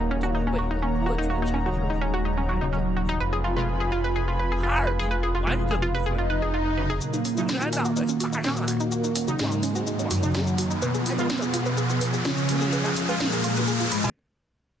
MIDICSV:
0, 0, Header, 1, 9, 480
1, 0, Start_track
1, 0, Key_signature, -6, "minor"
1, 0, Tempo, 476190
1, 1309, Time_signature, 4, 2, 24, 8
1, 14212, End_track
2, 0, Start_track
2, 0, Title_t, "Synth arpeggio sound"
2, 0, Program_c, 0, 84
2, 0, Note_on_c, 0, 63, 74
2, 103, Note_off_c, 0, 63, 0
2, 109, Note_on_c, 0, 61, 102
2, 205, Note_off_c, 0, 61, 0
2, 233, Note_on_c, 0, 66, 95
2, 323, Note_off_c, 0, 66, 0
2, 349, Note_on_c, 0, 63, 80
2, 445, Note_off_c, 0, 63, 0
2, 474, Note_on_c, 0, 61, 73
2, 527, Note_off_c, 0, 61, 0
2, 589, Note_on_c, 0, 66, 76
2, 647, Note_off_c, 0, 66, 0
2, 714, Note_on_c, 0, 63, 74
2, 767, Note_off_c, 0, 63, 0
2, 830, Note_on_c, 0, 61, 80
2, 925, Note_off_c, 0, 61, 0
2, 1069, Note_on_c, 0, 66, 76
2, 1165, Note_off_c, 0, 66, 0
2, 1193, Note_on_c, 0, 63, 99
2, 1283, Note_off_c, 0, 63, 0
2, 1309, Note_on_c, 0, 66, 79
2, 1405, Note_off_c, 0, 66, 0
2, 1434, Note_on_c, 0, 63, 73
2, 1487, Note_off_c, 0, 63, 0
2, 1549, Note_on_c, 0, 61, 77
2, 1645, Note_off_c, 0, 61, 0
2, 1673, Note_on_c, 0, 66, 74
2, 1763, Note_off_c, 0, 66, 0
2, 1914, Note_on_c, 0, 63, 77
2, 2024, Note_off_c, 0, 63, 0
2, 2030, Note_on_c, 0, 61, 103
2, 2125, Note_off_c, 0, 61, 0
2, 2153, Note_on_c, 0, 66, 95
2, 2243, Note_off_c, 0, 66, 0
2, 2269, Note_on_c, 0, 63, 81
2, 2365, Note_off_c, 0, 63, 0
2, 2393, Note_on_c, 0, 61, 77
2, 2447, Note_off_c, 0, 61, 0
2, 2509, Note_on_c, 0, 66, 75
2, 2566, Note_off_c, 0, 66, 0
2, 2633, Note_on_c, 0, 63, 75
2, 2687, Note_off_c, 0, 63, 0
2, 2749, Note_on_c, 0, 61, 83
2, 2845, Note_off_c, 0, 61, 0
2, 2989, Note_on_c, 0, 66, 74
2, 3085, Note_off_c, 0, 66, 0
2, 3113, Note_on_c, 0, 63, 101
2, 3203, Note_off_c, 0, 63, 0
2, 3230, Note_on_c, 0, 71, 82
2, 3325, Note_off_c, 0, 71, 0
2, 3354, Note_on_c, 0, 68, 76
2, 3407, Note_off_c, 0, 68, 0
2, 3470, Note_on_c, 0, 65, 76
2, 3565, Note_off_c, 0, 65, 0
2, 3594, Note_on_c, 0, 71, 75
2, 3683, Note_off_c, 0, 71, 0
2, 3834, Note_on_c, 0, 68, 74
2, 3944, Note_off_c, 0, 68, 0
2, 3950, Note_on_c, 0, 65, 102
2, 4045, Note_off_c, 0, 65, 0
2, 4074, Note_on_c, 0, 71, 94
2, 4163, Note_off_c, 0, 71, 0
2, 4190, Note_on_c, 0, 68, 80
2, 4285, Note_off_c, 0, 68, 0
2, 4313, Note_on_c, 0, 65, 75
2, 4367, Note_off_c, 0, 65, 0
2, 4430, Note_on_c, 0, 71, 74
2, 4487, Note_off_c, 0, 71, 0
2, 4554, Note_on_c, 0, 68, 73
2, 4607, Note_off_c, 0, 68, 0
2, 4670, Note_on_c, 0, 65, 83
2, 4765, Note_off_c, 0, 65, 0
2, 4910, Note_on_c, 0, 71, 74
2, 5005, Note_off_c, 0, 71, 0
2, 5033, Note_on_c, 0, 68, 99
2, 5123, Note_off_c, 0, 68, 0
2, 5149, Note_on_c, 0, 71, 82
2, 5245, Note_off_c, 0, 71, 0
2, 5274, Note_on_c, 0, 68, 74
2, 5327, Note_off_c, 0, 68, 0
2, 5390, Note_on_c, 0, 65, 76
2, 5485, Note_off_c, 0, 65, 0
2, 5514, Note_on_c, 0, 71, 74
2, 5603, Note_off_c, 0, 71, 0
2, 5753, Note_on_c, 0, 68, 75
2, 5863, Note_off_c, 0, 68, 0
2, 5869, Note_on_c, 0, 65, 103
2, 5965, Note_off_c, 0, 65, 0
2, 5993, Note_on_c, 0, 71, 95
2, 6082, Note_off_c, 0, 71, 0
2, 6110, Note_on_c, 0, 68, 79
2, 6205, Note_off_c, 0, 68, 0
2, 6233, Note_on_c, 0, 65, 74
2, 6287, Note_off_c, 0, 65, 0
2, 6349, Note_on_c, 0, 71, 76
2, 6406, Note_off_c, 0, 71, 0
2, 6473, Note_on_c, 0, 68, 73
2, 6527, Note_off_c, 0, 68, 0
2, 6589, Note_on_c, 0, 65, 82
2, 6685, Note_off_c, 0, 65, 0
2, 6829, Note_on_c, 0, 71, 76
2, 6925, Note_off_c, 0, 71, 0
2, 6953, Note_on_c, 0, 68, 103
2, 7042, Note_off_c, 0, 68, 0
2, 7069, Note_on_c, 0, 66, 80
2, 7165, Note_off_c, 0, 66, 0
2, 7192, Note_on_c, 0, 63, 77
2, 7246, Note_off_c, 0, 63, 0
2, 7309, Note_on_c, 0, 61, 79
2, 7405, Note_off_c, 0, 61, 0
2, 7433, Note_on_c, 0, 66, 72
2, 7522, Note_off_c, 0, 66, 0
2, 7673, Note_on_c, 0, 63, 76
2, 7783, Note_off_c, 0, 63, 0
2, 7789, Note_on_c, 0, 61, 102
2, 7885, Note_off_c, 0, 61, 0
2, 7912, Note_on_c, 0, 66, 96
2, 8002, Note_off_c, 0, 66, 0
2, 8028, Note_on_c, 0, 63, 83
2, 8124, Note_off_c, 0, 63, 0
2, 8152, Note_on_c, 0, 61, 74
2, 8206, Note_off_c, 0, 61, 0
2, 8268, Note_on_c, 0, 66, 75
2, 8326, Note_off_c, 0, 66, 0
2, 8392, Note_on_c, 0, 63, 74
2, 8446, Note_off_c, 0, 63, 0
2, 8508, Note_on_c, 0, 61, 81
2, 8604, Note_off_c, 0, 61, 0
2, 8748, Note_on_c, 0, 66, 75
2, 8844, Note_off_c, 0, 66, 0
2, 8873, Note_on_c, 0, 63, 105
2, 8962, Note_off_c, 0, 63, 0
2, 8988, Note_on_c, 0, 66, 80
2, 9084, Note_off_c, 0, 66, 0
2, 9112, Note_on_c, 0, 63, 76
2, 9166, Note_off_c, 0, 63, 0
2, 9228, Note_on_c, 0, 61, 78
2, 9324, Note_off_c, 0, 61, 0
2, 9352, Note_on_c, 0, 66, 75
2, 9442, Note_off_c, 0, 66, 0
2, 9592, Note_on_c, 0, 63, 77
2, 9703, Note_off_c, 0, 63, 0
2, 9708, Note_on_c, 0, 61, 105
2, 9804, Note_off_c, 0, 61, 0
2, 9831, Note_on_c, 0, 66, 99
2, 9922, Note_off_c, 0, 66, 0
2, 9948, Note_on_c, 0, 63, 80
2, 10044, Note_off_c, 0, 63, 0
2, 10072, Note_on_c, 0, 61, 76
2, 10126, Note_off_c, 0, 61, 0
2, 10188, Note_on_c, 0, 66, 74
2, 10246, Note_off_c, 0, 66, 0
2, 10312, Note_on_c, 0, 63, 74
2, 10366, Note_off_c, 0, 63, 0
2, 10428, Note_on_c, 0, 61, 82
2, 10524, Note_off_c, 0, 61, 0
2, 10668, Note_on_c, 0, 66, 77
2, 10764, Note_off_c, 0, 66, 0
2, 10792, Note_on_c, 0, 63, 102
2, 10882, Note_off_c, 0, 63, 0
2, 10908, Note_on_c, 0, 71, 84
2, 11004, Note_off_c, 0, 71, 0
2, 11033, Note_on_c, 0, 68, 78
2, 11087, Note_off_c, 0, 68, 0
2, 11148, Note_on_c, 0, 65, 79
2, 11244, Note_off_c, 0, 65, 0
2, 11273, Note_on_c, 0, 71, 76
2, 11363, Note_off_c, 0, 71, 0
2, 11512, Note_on_c, 0, 68, 78
2, 11623, Note_off_c, 0, 68, 0
2, 11628, Note_on_c, 0, 65, 106
2, 11724, Note_off_c, 0, 65, 0
2, 11752, Note_on_c, 0, 71, 99
2, 11842, Note_off_c, 0, 71, 0
2, 11868, Note_on_c, 0, 68, 83
2, 11964, Note_off_c, 0, 68, 0
2, 11992, Note_on_c, 0, 65, 76
2, 12046, Note_off_c, 0, 65, 0
2, 12108, Note_on_c, 0, 71, 76
2, 12166, Note_off_c, 0, 71, 0
2, 12232, Note_on_c, 0, 68, 75
2, 12286, Note_off_c, 0, 68, 0
2, 12348, Note_on_c, 0, 65, 84
2, 12444, Note_off_c, 0, 65, 0
2, 12588, Note_on_c, 0, 71, 77
2, 12684, Note_off_c, 0, 71, 0
2, 12712, Note_on_c, 0, 68, 104
2, 12802, Note_off_c, 0, 68, 0
2, 12828, Note_on_c, 0, 71, 85
2, 12924, Note_off_c, 0, 71, 0
2, 12952, Note_on_c, 0, 68, 77
2, 13006, Note_off_c, 0, 68, 0
2, 13068, Note_on_c, 0, 65, 79
2, 13164, Note_off_c, 0, 65, 0
2, 13192, Note_on_c, 0, 71, 77
2, 13282, Note_off_c, 0, 71, 0
2, 13433, Note_on_c, 0, 68, 77
2, 13543, Note_off_c, 0, 68, 0
2, 13548, Note_on_c, 0, 65, 103
2, 13644, Note_off_c, 0, 65, 0
2, 13672, Note_on_c, 0, 71, 99
2, 13762, Note_off_c, 0, 71, 0
2, 13789, Note_on_c, 0, 68, 80
2, 13885, Note_off_c, 0, 68, 0
2, 13912, Note_on_c, 0, 65, 76
2, 13966, Note_off_c, 0, 65, 0
2, 14028, Note_on_c, 0, 83, 75
2, 14124, Note_off_c, 0, 83, 0
2, 14152, Note_on_c, 0, 80, 99
2, 14212, Note_off_c, 0, 80, 0
2, 14212, End_track
3, 0, Start_track
3, 0, Title_t, "Analog synth pad"
3, 0, Program_c, 1, 89
3, 0, Note_on_c, 1, 63, 85
3, 0, Note_on_c, 1, 73, 76
3, 0, Note_on_c, 1, 78, 76
3, 0, Note_on_c, 1, 82, 90
3, 3190, Note_off_c, 1, 63, 0
3, 3190, Note_off_c, 1, 73, 0
3, 3190, Note_off_c, 1, 78, 0
3, 3191, Note_off_c, 1, 82, 0
3, 3229, Note_on_c, 1, 65, 84
3, 3229, Note_on_c, 1, 71, 77
3, 3229, Note_on_c, 1, 80, 77
3, 3230, Note_on_c, 1, 83, 94
3, 7031, Note_off_c, 1, 65, 0
3, 7031, Note_off_c, 1, 71, 0
3, 7031, Note_off_c, 1, 80, 0
3, 7031, Note_off_c, 1, 83, 0
3, 7068, Note_on_c, 1, 58, 77
3, 7069, Note_on_c, 1, 51, 84
3, 7069, Note_on_c, 1, 65, 75
3, 7069, Note_on_c, 1, 66, 89
3, 8970, Note_off_c, 1, 65, 0
3, 8989, Note_on_c, 1, 63, 77
3, 10870, Note_off_c, 1, 58, 0
3, 10871, Note_off_c, 1, 51, 0
3, 10871, Note_off_c, 1, 66, 0
3, 10890, Note_off_c, 1, 63, 0
3, 10909, Note_on_c, 1, 53, 83
3, 10909, Note_on_c, 1, 65, 77
3, 10909, Note_on_c, 1, 68, 95
3, 14212, Note_off_c, 1, 53, 0
3, 14212, Note_off_c, 1, 65, 0
3, 14212, Note_off_c, 1, 68, 0
3, 14212, End_track
4, 0, Start_track
4, 0, Title_t, "Analog polysynth"
4, 0, Program_c, 2, 90
4, 0, Note_on_c, 2, 58, 113
4, 736, Note_off_c, 2, 58, 0
4, 829, Note_on_c, 2, 58, 101
4, 1696, Note_off_c, 2, 58, 0
4, 1789, Note_on_c, 2, 56, 96
4, 2416, Note_off_c, 2, 56, 0
4, 2509, Note_on_c, 2, 54, 99
4, 3136, Note_off_c, 2, 54, 0
4, 3229, Note_on_c, 2, 65, 113
4, 4576, Note_off_c, 2, 65, 0
4, 4670, Note_on_c, 2, 65, 103
4, 5537, Note_off_c, 2, 65, 0
4, 5629, Note_on_c, 2, 65, 98
4, 6256, Note_off_c, 2, 65, 0
4, 6350, Note_on_c, 2, 63, 101
4, 6977, Note_off_c, 2, 63, 0
4, 7069, Note_on_c, 2, 46, 89
4, 7069, Note_on_c, 2, 58, 115
4, 8416, Note_off_c, 2, 46, 0
4, 8416, Note_off_c, 2, 58, 0
4, 8508, Note_on_c, 2, 46, 84
4, 8509, Note_on_c, 2, 58, 103
4, 9376, Note_off_c, 2, 46, 0
4, 9376, Note_off_c, 2, 58, 0
4, 9469, Note_on_c, 2, 44, 82
4, 9469, Note_on_c, 2, 56, 102
4, 10096, Note_off_c, 2, 44, 0
4, 10096, Note_off_c, 2, 56, 0
4, 10188, Note_on_c, 2, 42, 82
4, 10188, Note_on_c, 2, 54, 101
4, 10816, Note_off_c, 2, 42, 0
4, 10816, Note_off_c, 2, 54, 0
4, 10908, Note_on_c, 2, 47, 88
4, 10909, Note_on_c, 2, 59, 119
4, 12256, Note_off_c, 2, 47, 0
4, 12256, Note_off_c, 2, 59, 0
4, 12350, Note_on_c, 2, 49, 86
4, 12350, Note_on_c, 2, 61, 107
4, 13217, Note_off_c, 2, 49, 0
4, 13217, Note_off_c, 2, 61, 0
4, 13310, Note_on_c, 2, 46, 83
4, 13310, Note_on_c, 2, 58, 101
4, 13937, Note_off_c, 2, 46, 0
4, 13937, Note_off_c, 2, 58, 0
4, 14030, Note_on_c, 2, 44, 85
4, 14030, Note_on_c, 2, 56, 102
4, 14212, Note_off_c, 2, 44, 0
4, 14212, Note_off_c, 2, 56, 0
4, 14212, End_track
5, 0, Start_track
5, 0, Title_t, "Synth stab"
5, 0, Program_c, 3, 62
5, 1673, Note_on_c, 3, 63, 80
5, 1674, Note_on_c, 3, 49, 74
5, 1674, Note_on_c, 3, 54, 67
5, 2604, Note_off_c, 3, 49, 0
5, 2604, Note_off_c, 3, 54, 0
5, 2604, Note_off_c, 3, 63, 0
5, 2633, Note_on_c, 3, 49, 73
5, 2633, Note_on_c, 3, 54, 68
5, 2633, Note_on_c, 3, 63, 81
5, 3215, Note_off_c, 3, 49, 0
5, 3215, Note_off_c, 3, 54, 0
5, 3215, Note_off_c, 3, 63, 0
5, 3593, Note_on_c, 3, 47, 94
5, 3593, Note_on_c, 3, 56, 85
5, 3593, Note_on_c, 3, 65, 103
5, 3692, Note_off_c, 3, 47, 0
5, 3692, Note_off_c, 3, 56, 0
5, 3692, Note_off_c, 3, 65, 0
5, 5513, Note_on_c, 3, 47, 74
5, 5513, Note_on_c, 3, 56, 67
5, 5513, Note_on_c, 3, 65, 81
5, 6443, Note_off_c, 3, 47, 0
5, 6443, Note_off_c, 3, 56, 0
5, 6444, Note_off_c, 3, 65, 0
5, 6829, Note_on_c, 3, 54, 67
5, 6830, Note_on_c, 3, 49, 73
5, 6830, Note_on_c, 3, 63, 80
5, 7309, Note_off_c, 3, 49, 0
5, 7309, Note_off_c, 3, 54, 0
5, 7309, Note_off_c, 3, 63, 0
5, 7433, Note_on_c, 3, 49, 96
5, 7433, Note_on_c, 3, 54, 84
5, 7433, Note_on_c, 3, 63, 102
5, 7532, Note_off_c, 3, 49, 0
5, 7532, Note_off_c, 3, 54, 0
5, 7532, Note_off_c, 3, 63, 0
5, 9353, Note_on_c, 3, 49, 76
5, 9353, Note_on_c, 3, 54, 67
5, 9353, Note_on_c, 3, 63, 83
5, 10283, Note_off_c, 3, 49, 0
5, 10283, Note_off_c, 3, 54, 0
5, 10283, Note_off_c, 3, 63, 0
5, 10313, Note_on_c, 3, 49, 74
5, 10313, Note_on_c, 3, 54, 67
5, 10313, Note_on_c, 3, 63, 82
5, 10895, Note_off_c, 3, 49, 0
5, 10895, Note_off_c, 3, 54, 0
5, 10895, Note_off_c, 3, 63, 0
5, 11273, Note_on_c, 3, 47, 97
5, 11273, Note_on_c, 3, 56, 89
5, 11273, Note_on_c, 3, 65, 103
5, 11372, Note_off_c, 3, 47, 0
5, 11372, Note_off_c, 3, 56, 0
5, 11372, Note_off_c, 3, 65, 0
5, 13193, Note_on_c, 3, 56, 69
5, 13193, Note_on_c, 3, 65, 83
5, 14124, Note_off_c, 3, 56, 0
5, 14124, Note_off_c, 3, 65, 0
5, 14153, Note_on_c, 3, 47, 94
5, 14153, Note_on_c, 3, 56, 87
5, 14153, Note_on_c, 3, 65, 103
5, 14212, Note_off_c, 3, 47, 0
5, 14212, Note_off_c, 3, 56, 0
5, 14212, Note_off_c, 3, 65, 0
5, 14212, End_track
6, 0, Start_track
6, 0, Title_t, "Detuned saw bass"
6, 0, Program_c, 4, 39
6, 0, Note_on_c, 4, 27, 86
6, 3206, Note_off_c, 4, 27, 0
6, 3229, Note_on_c, 4, 29, 89
6, 7046, Note_off_c, 4, 29, 0
6, 14212, End_track
7, 0, Start_track
7, 0, Title_t, "Riser"
7, 0, Program_c, 5, 103
7, 7069, Note_on_c, 5, 60, 78
7, 14212, Note_off_c, 5, 60, 0
7, 14212, End_track
8, 0, Start_track
8, 0, Title_t, "Swell"
8, 0, Program_c, 6, 103
8, 6109, Note_on_c, 6, 60, 73
8, 7069, Note_off_c, 6, 60, 0
8, 14212, End_track
9, 0, Start_track
9, 0, Title_t, "Drums"
9, 7069, Note_on_c, 9, 82, 66
9, 7170, Note_off_c, 9, 82, 0
9, 7193, Note_on_c, 9, 82, 46
9, 7294, Note_off_c, 9, 82, 0
9, 7309, Note_on_c, 9, 46, 105
9, 7309, Note_on_c, 9, 82, 68
9, 7410, Note_off_c, 9, 46, 0
9, 7410, Note_off_c, 9, 82, 0
9, 7433, Note_on_c, 9, 82, 43
9, 7533, Note_off_c, 9, 82, 0
9, 7549, Note_on_c, 9, 38, 123
9, 7549, Note_on_c, 9, 82, 67
9, 7650, Note_off_c, 9, 38, 0
9, 7650, Note_off_c, 9, 82, 0
9, 7673, Note_on_c, 9, 82, 46
9, 7774, Note_off_c, 9, 82, 0
9, 7789, Note_on_c, 9, 46, 91
9, 7789, Note_on_c, 9, 82, 69
9, 7890, Note_off_c, 9, 46, 0
9, 7890, Note_off_c, 9, 82, 0
9, 7913, Note_on_c, 9, 82, 45
9, 8014, Note_off_c, 9, 82, 0
9, 8029, Note_on_c, 9, 82, 68
9, 8130, Note_off_c, 9, 82, 0
9, 8153, Note_on_c, 9, 82, 45
9, 8254, Note_off_c, 9, 82, 0
9, 8270, Note_on_c, 9, 46, 101
9, 8270, Note_on_c, 9, 82, 69
9, 8371, Note_off_c, 9, 46, 0
9, 8371, Note_off_c, 9, 82, 0
9, 8394, Note_on_c, 9, 82, 46
9, 8495, Note_off_c, 9, 82, 0
9, 8510, Note_on_c, 9, 38, 123
9, 8510, Note_on_c, 9, 82, 69
9, 8610, Note_off_c, 9, 38, 0
9, 8610, Note_off_c, 9, 82, 0
9, 8633, Note_on_c, 9, 82, 44
9, 8734, Note_off_c, 9, 82, 0
9, 8749, Note_on_c, 9, 46, 91
9, 8749, Note_on_c, 9, 82, 69
9, 8850, Note_off_c, 9, 46, 0
9, 8850, Note_off_c, 9, 82, 0
9, 8873, Note_on_c, 9, 82, 46
9, 8974, Note_off_c, 9, 82, 0
9, 8989, Note_on_c, 9, 82, 68
9, 9090, Note_off_c, 9, 82, 0
9, 9113, Note_on_c, 9, 82, 45
9, 9213, Note_off_c, 9, 82, 0
9, 9228, Note_on_c, 9, 46, 108
9, 9228, Note_on_c, 9, 82, 65
9, 9329, Note_off_c, 9, 46, 0
9, 9329, Note_off_c, 9, 82, 0
9, 9353, Note_on_c, 9, 82, 44
9, 9453, Note_off_c, 9, 82, 0
9, 9468, Note_on_c, 9, 38, 124
9, 9468, Note_on_c, 9, 82, 69
9, 9569, Note_off_c, 9, 38, 0
9, 9569, Note_off_c, 9, 82, 0
9, 9592, Note_on_c, 9, 82, 43
9, 9693, Note_off_c, 9, 82, 0
9, 9708, Note_on_c, 9, 46, 93
9, 9708, Note_on_c, 9, 82, 68
9, 9809, Note_off_c, 9, 46, 0
9, 9809, Note_off_c, 9, 82, 0
9, 9833, Note_on_c, 9, 82, 43
9, 9933, Note_off_c, 9, 82, 0
9, 9948, Note_on_c, 9, 82, 64
9, 10049, Note_off_c, 9, 82, 0
9, 10073, Note_on_c, 9, 82, 43
9, 10173, Note_off_c, 9, 82, 0
9, 10189, Note_on_c, 9, 46, 106
9, 10189, Note_on_c, 9, 82, 68
9, 10289, Note_off_c, 9, 46, 0
9, 10289, Note_off_c, 9, 82, 0
9, 10313, Note_on_c, 9, 82, 44
9, 10414, Note_off_c, 9, 82, 0
9, 10428, Note_on_c, 9, 38, 126
9, 10428, Note_on_c, 9, 82, 68
9, 10529, Note_off_c, 9, 38, 0
9, 10529, Note_off_c, 9, 82, 0
9, 10553, Note_on_c, 9, 82, 44
9, 10654, Note_off_c, 9, 82, 0
9, 10669, Note_on_c, 9, 46, 95
9, 10669, Note_on_c, 9, 82, 66
9, 10769, Note_off_c, 9, 46, 0
9, 10769, Note_off_c, 9, 82, 0
9, 10793, Note_on_c, 9, 82, 44
9, 10893, Note_off_c, 9, 82, 0
9, 10908, Note_on_c, 9, 82, 66
9, 11009, Note_off_c, 9, 82, 0
9, 11033, Note_on_c, 9, 82, 44
9, 11133, Note_off_c, 9, 82, 0
9, 11148, Note_on_c, 9, 46, 108
9, 11148, Note_on_c, 9, 82, 66
9, 11249, Note_off_c, 9, 46, 0
9, 11249, Note_off_c, 9, 82, 0
9, 11273, Note_on_c, 9, 82, 42
9, 11374, Note_off_c, 9, 82, 0
9, 11388, Note_on_c, 9, 38, 119
9, 11388, Note_on_c, 9, 82, 65
9, 11489, Note_off_c, 9, 38, 0
9, 11489, Note_off_c, 9, 82, 0
9, 11513, Note_on_c, 9, 82, 42
9, 11614, Note_off_c, 9, 82, 0
9, 11629, Note_on_c, 9, 46, 96
9, 11629, Note_on_c, 9, 82, 66
9, 11730, Note_off_c, 9, 46, 0
9, 11730, Note_off_c, 9, 82, 0
9, 11753, Note_on_c, 9, 82, 42
9, 11853, Note_off_c, 9, 82, 0
9, 11868, Note_on_c, 9, 82, 62
9, 11969, Note_off_c, 9, 82, 0
9, 11993, Note_on_c, 9, 82, 42
9, 12094, Note_off_c, 9, 82, 0
9, 12109, Note_on_c, 9, 46, 112
9, 12109, Note_on_c, 9, 82, 66
9, 12210, Note_off_c, 9, 46, 0
9, 12210, Note_off_c, 9, 82, 0
9, 12233, Note_on_c, 9, 82, 43
9, 12333, Note_off_c, 9, 82, 0
9, 12349, Note_on_c, 9, 38, 118
9, 12349, Note_on_c, 9, 82, 67
9, 12450, Note_off_c, 9, 38, 0
9, 12450, Note_off_c, 9, 82, 0
9, 12473, Note_on_c, 9, 82, 42
9, 12573, Note_off_c, 9, 82, 0
9, 12589, Note_on_c, 9, 46, 94
9, 12589, Note_on_c, 9, 82, 65
9, 12690, Note_off_c, 9, 46, 0
9, 12690, Note_off_c, 9, 82, 0
9, 12713, Note_on_c, 9, 82, 44
9, 12814, Note_off_c, 9, 82, 0
9, 12828, Note_on_c, 9, 82, 64
9, 12929, Note_off_c, 9, 82, 0
9, 12953, Note_on_c, 9, 82, 43
9, 13054, Note_off_c, 9, 82, 0
9, 13069, Note_on_c, 9, 46, 111
9, 13069, Note_on_c, 9, 82, 65
9, 13169, Note_off_c, 9, 46, 0
9, 13169, Note_off_c, 9, 82, 0
9, 13194, Note_on_c, 9, 82, 42
9, 13294, Note_off_c, 9, 82, 0
9, 13309, Note_on_c, 9, 38, 118
9, 13309, Note_on_c, 9, 82, 64
9, 13410, Note_off_c, 9, 38, 0
9, 13410, Note_off_c, 9, 82, 0
9, 13433, Note_on_c, 9, 82, 42
9, 13534, Note_off_c, 9, 82, 0
9, 13549, Note_on_c, 9, 46, 94
9, 13549, Note_on_c, 9, 82, 66
9, 13650, Note_off_c, 9, 46, 0
9, 13650, Note_off_c, 9, 82, 0
9, 13673, Note_on_c, 9, 82, 41
9, 13774, Note_off_c, 9, 82, 0
9, 13789, Note_on_c, 9, 82, 63
9, 13890, Note_off_c, 9, 82, 0
9, 13913, Note_on_c, 9, 82, 42
9, 14014, Note_off_c, 9, 82, 0
9, 14029, Note_on_c, 9, 46, 107
9, 14029, Note_on_c, 9, 82, 64
9, 14130, Note_off_c, 9, 46, 0
9, 14130, Note_off_c, 9, 82, 0
9, 14153, Note_on_c, 9, 82, 42
9, 14212, Note_off_c, 9, 82, 0
9, 14212, End_track
0, 0, End_of_file